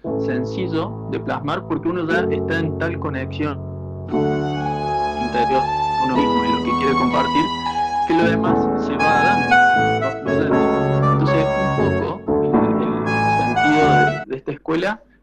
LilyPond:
<<
  \new Staff \with { instrumentName = "Violin section" } { \time 4/4 \key a \major \tempo 4 = 118 r1 | r1 | fis''4 gis''2 a''4 | b''4 cis'''4 b''4 gis''4 |
r1 | r1 | r1 | }
  \new Staff \with { instrumentName = "Bandoneon" } { \time 4/4 \key a \major r1 | r1 | r1 | r1 |
r4. gis''4 fis''4 e''8 | cis''8 cis''4 d''8 cis''4. r8 | r4. gis''4 fis''4 e''8 | }
  \new Staff \with { instrumentName = "Grand piano" } { \time 4/4 \key a \major <a,, a, e a cis' a'>1 | <fis, fis a cis' a'>1 | <d, d fis a d' a'>1 | <e, e gis b gis'>1 |
<a,, a, e a cis' a'>8 <e,, e, e a cis' a'>2~ <e,, e, e a cis' a'>8 <a,, a, e a cis' a'>8 r8 | <fis, fis a cis' a'>8 <cis, cis fis a cis' a'>2~ <cis, cis fis a cis' a'>8 <fis, fis a cis' a'>8 r8 | <d, d fis a d' a'>8 <a,, a, fis a d' a'>2~ <a,, a, fis a d' a'>8 <d, d fis a d' a'>8 r8 | }
  \new Staff \with { instrumentName = "Double bass" } { \clef bass \time 4/4 \key a \major a,,1 | fis,,1 | d,1 | e,2. r4 |
a,,8 e,,2~ e,,8 a,,8 r8 | fis,,8 cis,2~ cis,8 fis,,8 r8 | d,8 a,,2~ a,,8 d,8 r8 | }
>>